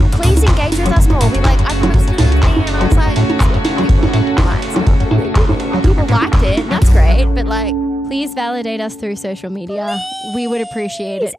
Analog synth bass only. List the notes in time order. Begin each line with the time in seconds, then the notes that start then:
0.23 C#2
0.61 F#1
0.96 F#1
1.34 F#1
1.69 F#1
2.18 C#2
2.56 F#1
6.82 F#1